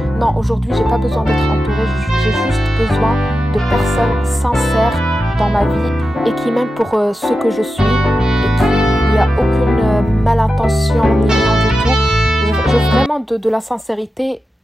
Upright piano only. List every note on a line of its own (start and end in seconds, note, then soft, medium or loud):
0.00 0.25 D3 medium
0.00 0.24 C4 medium
0.00 0.24 E4 medium
0.00 0.25 F#4 medium
0.00 0.25 B4 medium
0.70 1.12 C4 medium
0.70 1.13 E4 medium
0.70 0.85 F#4 medium
0.70 0.75 G#4 medium
0.76 0.88 A4 medium
0.86 1.10 C5 medium
0.86 1.10 A5 medium
1.12 1.25 F#4 soft
1.12 1.50 D5 medium
1.25 1.89 D3 medium
1.25 1.88 D4 medium
1.25 1.88 E4 medium
1.25 1.88 F#4 medium
1.25 1.89 C5 medium
2.33 2.76 D4 medium
2.33 2.76 E4 medium
2.33 2.38 F4 medium
2.33 2.77 C5 medium
2.39 2.79 F#4 medium
2.89 3.53 G2 medium
2.89 3.51 D4 medium
2.89 3.52 G4 medium
2.89 2.96 A4 medium
2.89 3.51 F#5 medium
2.96 3.54 B4 medium
3.71 4.34 G2 medium
3.71 3.92 D4 medium
3.71 3.92 F4 medium
3.71 3.92 G4 medium
3.71 3.93 B4 medium
3.96 4.39 D4 medium
3.96 4.40 F4 medium
3.96 4.40 G4 medium
3.96 4.01 A#4 medium
4.03 4.43 B4 medium
4.52 5.16 C3 medium
4.52 5.14 C4 medium
4.52 5.14 D4 medium
4.52 5.15 E4 medium
4.52 4.60 A#4 medium
4.59 5.18 B4 medium
5.59 6.02 C3 medium
5.59 6.02 D4 medium
5.59 5.64 D#4 soft
5.59 6.03 B4 medium
5.65 6.05 E4 medium
6.15 6.79 D3 medium
6.15 6.77 C4 medium
6.15 6.78 D4 medium
6.15 6.78 E4 medium
6.15 6.23 F4 medium
6.22 6.81 F#4 medium
7.22 7.65 C4 medium
7.22 7.66 D4 medium
7.22 7.66 E4 medium
7.22 7.66 F#4 medium
7.22 7.30 A5 medium
7.31 7.38 G5 medium
7.38 7.76 E5 medium
7.78 8.42 G2 medium
7.78 7.97 B3 medium
7.78 7.97 D4 medium
7.78 7.98 F#4 medium
7.78 7.98 G4 medium
8.04 8.57 B3 medium
8.04 8.57 D4 medium
8.04 8.58 F#4 medium
8.04 8.58 A4 medium
8.59 9.23 G2 medium
8.59 9.29 B3 medium
8.59 9.30 D4 medium
8.59 9.30 F4 medium
8.59 9.30 G4 loud
9.41 10.04 C3 medium
9.41 9.59 B3 medium
9.41 9.60 C4 medium
9.41 9.60 E4 medium
9.41 9.60 G4 medium
9.66 10.19 G3 medium
9.66 10.19 B3 medium
9.66 10.20 E4 medium
9.66 10.20 G4 medium
10.48 10.63 B4 medium
10.48 10.63 G5 medium
10.63 10.88 G4 medium
10.63 10.88 E5 medium
10.90 11.28 D4 medium
10.90 11.28 B4 medium
11.03 11.67 C#3 medium
11.03 11.22 A3 medium
11.03 11.22 C#4 medium
11.03 11.22 E4 medium
11.03 11.22 G4 loud
11.29 11.82 A3 medium
11.29 11.33 B3 medium
11.29 11.82 E4 medium
11.29 11.83 G4 medium
11.34 11.85 C#4 medium
12.65 13.06 D3 medium
12.65 12.84 A3 medium
12.65 12.84 C4 medium
12.65 12.85 D4 medium
12.65 12.85 F#4 medium
12.92 13.06 A3 medium
12.92 13.06 C4 medium
12.92 13.06 D4 medium
12.92 13.06 F#4 medium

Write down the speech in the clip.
Non, aujourd'hui, j'ai pas besoin d'être entourée, j'ai juste besoin de personnes sincères dans ma vie et qui m'aiment pour euh, ce que je suis et qu'il n'y a aucune euh, malintention ni rien du tout. Je, veux vraiment de, de, la sincérité,